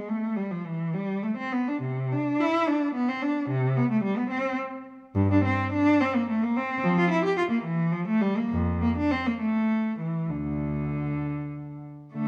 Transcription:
cello
0.08 A3
0.36 G3
0.51 F3
0.66 E3
0.94 G3
1.23 A3
1.37 C4
1.52 B3
1.68 D4
1.82 C3
2.12 D4
2.40 E4
2.67 D4
2.94 B3
3.08 C4
3.22 D4
3.50 C3
3.76 B3
3.90 A3
4.03 G3
4.17 B3
4.30 C4
5.15 G2
5.31 D4
5.44 C4
5.73 D4
6.01 C4
6.15 A#3
6.29 A3
6.43 A#3
6.57 C4
6.84 F3
6.98 F4
7.10 E4
7.25 G4
7.38 F4
7.51 A#3
7.65 E3
7.92 F3
8.08 A3
8.21 G3
8.37 A#3
8.52 F2
8.82 A#3
8.97 D4
9.11 C4
9.26 A#3
9.41 A3
9.99 E3
10.29 D2 D3
12.14 D3 A3

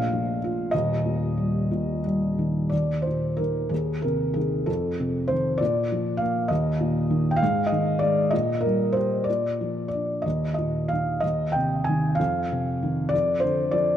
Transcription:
felt piano
Already playing: A#1 A#2 F5
0.12 F3
0.44 F4
0.71 D#1 D#2 D#5
1.06 A#2
1.38 G3
1.71 A#2
2.06 G3
2.39 D#3
2.69 D#2 D5
3.02 C5
3.07 A#2
3.37 D#3 A#4
3.69 D#2 G#4
4.02 C3 A#4
4.34 D#3 G#4
4.66 F2 A4
5.00 C3
5.28 D#3 C5
5.58 A#2 D5
5.92 F3
6.17 F5
6.22 A#3
6.48 D#2 D#5
6.81 A#2
7.10 D#3
7.31 G5
7.36 F5
7.42 G#2
7.67 D#5
7.72 D#3
7.99 G#3 D5
8.31 A#2 D#5
8.61 A#4
8.66 G3
8.92 C5
8.97 G4
9.24 D5
9.30 A#2
9.61 F3
9.88 D5
9.93 D4
10.22 D#2 D#5
10.54 D#5
10.58 A#2
10.88 F5
10.93 D#3
11.20 D#2 D#5
11.52 C3 G5
11.84 G#5
11.89 D#3
12.15 F5
12.19 F2
12.52 C3
12.83 D#3
13.09 D5
13.13 F2
13.40 D3 C5
13.71 F3 D5

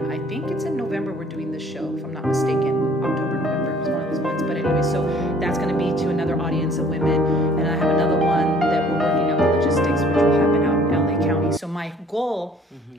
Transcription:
grand piano
Already playing: C3 D#3 D#4 G4 B4
0.43 G3 D#4 G4 C5
0.90 D#3 D#4
1.34 G3 D#4
1.80 D#3 D#4
2.24 C3 C4 D#4 G4
2.52 D#3 G3 C4
2.79 D#3 G3 C4
3.04 D#3 G3 C4 D#4 G4 C5
3.31 D#3 G3 C4
3.44 D#5
3.58 D#3 G3 C4
3.84 D#3 G3 C4 D5
4.11 D#3 G3 C4
4.24 C5
4.38 D#3 G3 C4
4.64 D2 F4 G4 B4
4.92 F3 G3 B3
5.05 F4
5.19 F3 G3 B3
5.46 F3 G3 B3 D4 G4
5.74 F3 G3 B3
5.99 F3 G3 B3
6.26 D#2
6.51 D#3 G3 C4
6.77 D#3 G3 C4
7.01 D#2 D#4 G4 A#4
7.29 D#3 G3 A#3
7.57 D#3 G3 A#3
7.81 D#3 G3 A#3 G4 A#4 D#5
8.09 D#3 G3 A#3
8.21 G5
8.37 D#3 G3 A#3
8.61 D#3 G3 A#3 F5
8.88 D#3 G3 A#3
9.00 D#5
9.14 D#3 G3 A#3
9.38 F2 G#4 A#4 D5
9.65 D3 G#3 A#3
9.77 C5
9.90 D3 G#3 A#3
10.14 D3 G#3 A#3 G#4 A#4 D5
10.40 D3 G#3 A#3
10.66 D3 G#3 A#3
10.91 G2
11.18 D#3 G3 A#3
11.43 D#3 G3 A#3

